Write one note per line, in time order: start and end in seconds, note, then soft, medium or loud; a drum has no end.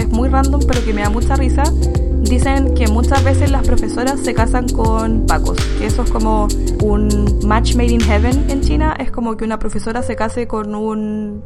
0.00 0.69 C2 loud
0.00 0.12 F4 loud
0.00 kick medium
0.00 shaker soft
0.13 0.29 D#4 medium
0.13 shaker soft
0.30 0.38 C4 medium
0.43 0.59 G4 medium
0.43 shaker medium
0.60 0.73 A#4 medium
0.60 shaker soft
0.73 0.90 G4 medium
0.73 kick loud
0.73 clap medium
0.73 shaker soft
0.90 1.03 D4 medium
1.04 1.20 G4 medium
1.04 kick medium
1.04 shaker medium
1.21 1.90 C2 medium
1.21 1.34 F4 medium
1.21 shaker soft
1.34 1.51 D#4 medium
1.34 shaker soft
1.51 1.59 C4 medium
1.65 1.74 G4 medium
1.65 shaker medium
1.81 1.94 F4 loud
1.81 shaker soft
1.95 3.11 C#2 medium
1.95 2.11 G4 medium
1.95 kick loud
1.95 shaker soft
2.12 2.24 C4 medium
2.25 2.41 G4 medium
2.25 shaker medium
2.42 2.55 F4 medium
2.42 kick loud
2.42 shaker soft
2.56 2.72 D#4 medium
2.56 shaker soft
2.72 2.80 C4 medium
2.86 2.95 G4 medium
2.86 shaker medium
3.03 3.15 F4 loud
3.03 shaker soft
3.16 3.48 F2 medium
3.16 3.32 G4 medium
3.16 clap medium
3.16 shaker soft
3.33 3.45 C4 medium
3.46 3.60 G#1 medium
3.46 3.56 A#3 medium
3.46 kick loud
3.46 shaker medium
3.64 3.74 C#2 medium
3.64 3.76 F4 medium
3.64 shaker soft
3.77 3.93 D#4 medium
3.77 shaker soft
3.94 4.01 C4 medium
4.07 4.17 G4 medium
4.07 shaker medium
4.24 4.36 F4 medium
4.24 shaker soft
4.37 5.54 F1 medium
4.37 4.47 C4 medium
4.37 kick loud
4.37 shaker soft
4.54 4.67 D4 loud
4.68 4.84 G4 medium
4.68 shaker medium
4.85 4.97 F4 loud
4.85 kick loud
4.85 shaker soft
4.98 5.14 D#4 medium
4.98 shaker soft
5.15 5.23 C4 medium
5.28 5.44 G4 medium
5.28 shaker medium
5.46 5.58 A4 medium
5.46 shaker soft
5.58 5.75 G4 medium
5.58 kick loud
5.58 clap medium
5.58 shaker soft
5.76 5.88 D4 medium
5.89 6.05 G4 medium
5.89 kick medium
5.89 shaker medium
6.06 6.75 F1 medium
6.06 6.19 F4 medium
6.06 shaker soft
6.19 6.35 D#4 medium
6.19 shaker soft
6.36 6.44 C4 medium
6.50 6.59 G4 medium
6.50 shaker medium
6.66 6.78 F4 medium
6.66 shaker soft
6.80 7.96 A#1 medium
6.80 6.96 G4 medium
6.80 kick loud
6.80 shaker soft
6.97 7.09 C4 medium
7.10 7.25 G4 medium
7.10 shaker medium
7.27 7.40 F4 loud
7.27 kick medium
7.27 shaker soft
7.40 7.57 D4 medium
7.40 shaker soft
7.57 7.65 C4 medium
7.70 7.80 G4 medium
7.70 shaker medium
7.88 8.00 F4 loud
7.88 shaker soft
8.01 8.25 D2 medium
8.01 8.17 G4 medium
8.01 clap medium
8.01 shaker soft
8.18 8.30 C4 medium
8.31 8.41 A#3 medium
8.31 kick loud
8.31 shaker medium
8.48 8.61 F4 medium
8.48 shaker soft
8.62 8.90 A#1 medium
8.62 8.78 D4 medium
8.62 shaker soft
8.79 8.86 C4 medium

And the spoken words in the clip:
es muy random pero que me da mucha risa. Dicen que muchas veces las profesoras se casan con pacos, que eso es como un match made in heaven en China, es como que una profesora se case con un